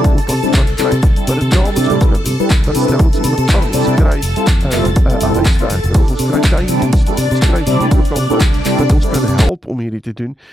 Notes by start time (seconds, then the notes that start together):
Already playing: A4 A5
0.04 C2 G3 C4 D4 E4 A4, kick, closed hi-hat, shaker
0.18 closed hi-hat, shaker
0.29 C3, open hi-hat, shaker
0.42 G3 C4 D4 E4 A4, muted fingered electric bass stroke, shaker
0.54 C2, kick, clap, closed hi-hat, shaker
0.67 closed hi-hat, shaker
0.78 C3 G3 C4 D4 E4 A4, clap, open hi-hat, shaker
0.91 C3, closed hi-hat, shaker
1.02 C2, kick, closed hi-hat, shaker
1.16 G3 C4 D4 E4 A4, closed hi-hat, shaker
1.27 C3, open hi-hat, shaker
1.41 C3, closed hi-hat, shaker
1.52 C2 G3 C4 D4 E4 A4, kick, clap, closed hi-hat, shaker
1.65 closed hi-hat, shaker
1.76 C3 G3 C4 D4 E4 D5, open hi-hat, shaker
1.90 C3, closed hi-hat, shaker
2.01 C2 G3 C4 D4 E4 B4, kick, closed hi-hat, shaker
2.14 closed hi-hat, shaker
2.25 C3, open hi-hat, shaker
2.39 G3 C4 D4 E4 B4, muted fingered electric bass stroke, shaker
2.50 C2, kick, clap, closed hi-hat, shaker
2.64 closed hi-hat, shaker
2.74 C3 G3 C4 D4 E4 B4, open hi-hat, shaker
2.88 C3, closed hi-hat, shaker
2.99 C2, kick, closed hi-hat, shaker
3.13 G3 C4 D4 E4 B4, closed hi-hat, shaker
3.24 C3, open hi-hat, shaker
3.38 C3, closed hi-hat, shaker
3.48 C2 G3 C4 D4 E4 B4, kick, clap, closed hi-hat, shaker
3.62 closed hi-hat, shaker
3.73 C3 G3 C4 D4 E4 D5, open hi-hat, shaker
3.87 C3, closed hi-hat, shaker
3.97 F2 A4, kick, closed hi-hat, shaker
4.12 closed hi-hat, shaker
4.22 F1, open hi-hat, shaker
4.36 G3 C4 E4 F4 A4, closed hi-hat, shaker
4.47 F2, kick, clap, closed hi-hat, shaker
4.61 closed hi-hat, shaker
4.71 F1 G3 C4 E4 F4 A4, clap, open hi-hat, shaker
4.85 F1, closed hi-hat, shaker
4.96 F2, kick, closed hi-hat, shaker
5.10 G3 C4 E4 F4 A4, closed hi-hat, shaker
5.20 F1 G3 C4 E4 F4 A4, open hi-hat, shaker
5.34 F1 G3 C4 E4 F4 A4, closed hi-hat, shaker
5.45 F2, kick, clap, closed hi-hat, shaker
5.59 G3 C4 E4 F4 C5, closed hi-hat, shaker
5.70 F1, open hi-hat, shaker
5.84 F1, closed hi-hat, shaker
5.94 G3 C4 D4 E4 A4 D5, kick, closed hi-hat, ride, shaker
6.08 closed hi-hat, shaker
6.19 C3, open hi-hat, shaker
6.32 G3 C4 D4 E4 A4, muted fingered electric bass stroke, shaker
6.43 C2, kick, clap, closed hi-hat, ride, shaker
6.57 closed hi-hat, shaker
6.68 C3 G3 C4 D4 E4 A4, open hi-hat, shaker
6.82 C3, closed hi-hat, shaker
6.93 C2, kick, closed hi-hat, ride, shaker
7.06 G3 C4 D4 E4 A4, closed hi-hat, shaker
7.17 C3, open hi-hat, shaker
7.31 C3, closed hi-hat, shaker
7.42 C2 G3 C4 D4 E4 A4, kick, clap, closed hi-hat, ride, shaker
7.56 closed hi-hat, shaker
7.66 C3 G3 C4 D4 E4 D5, open hi-hat, shaker
7.80 closed hi-hat, shaker
7.91 C2 G3 C4 D4 E4 A4, kick, closed hi-hat, ride, shaker
8.05 closed hi-hat, shaker
8.16 C3, open hi-hat, shaker
8.29 G3 C4 D4 E4 A4, muted fingered electric bass stroke, shaker
8.40 C2, kick, clap, closed hi-hat, ride, shaker
8.54 closed hi-hat, shaker
8.65 C3 G3 C4 D4 E4 A4, clap, open hi-hat, shaker
8.79 C3, closed hi-hat, shaker
8.90 C2, kick, closed hi-hat, ride, shaker
9.03 G3 C4 D4 E4 A4, closed hi-hat, shaker
9.14 C3, open hi-hat, shaker
9.28 C3, closed hi-hat, shaker
9.38 C2 G3 C4 D4 E4 A4, kick, clap, closed hi-hat, ride, shaker